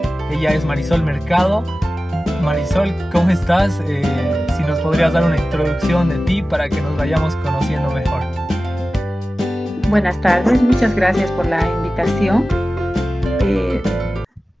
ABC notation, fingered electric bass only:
X:1
M:4/4
L:1/8
Q:"Swing" 1/4=135
K:Gmix
V:1 name="Fingered electric bass" clef=bass
C,,2 C,,2 D,,2 E,,2 | F,,2 D,,2 E,,2 F,,2 | G,,2 F,,2 E,,2 D,,2 | C,,2 C,,2 D,,2 E,,2 |
F,,2 D,,2 E,,2 F,,2 | G,,4 D,,4 | G,,,4 A,,,2 G,,,2 | F,,,2 C,,2 B,,,2 A,,,2 |]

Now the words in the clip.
Ella es Marisol Mercado. Marisol, ¿cómo estás? Eh, si nos podrías dar una introducción de ti para que nos vayamos conociendo mejor. Buenas tardes, muchas gracias por la invitación. Eh,